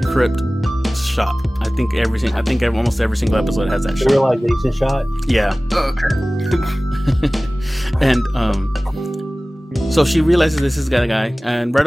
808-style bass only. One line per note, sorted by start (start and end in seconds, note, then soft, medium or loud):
0.03 0.45 C2 loud
0.44 0.63 G2 loud
0.64 1.41 C2 loud
1.45 2.83 C2 loud
2.87 3.25 C2 loud
3.27 4.05 E1 loud
4.49 5.27 D1 loud
5.30 6.08 E1 loud
6.11 6.50 G2 loud
6.52 7.10 G1 loud
7.12 7.90 F#1 loud
7.93 8.91 G1 loud
9.76 10.93 C2 loud
10.97 11.36 C3 loud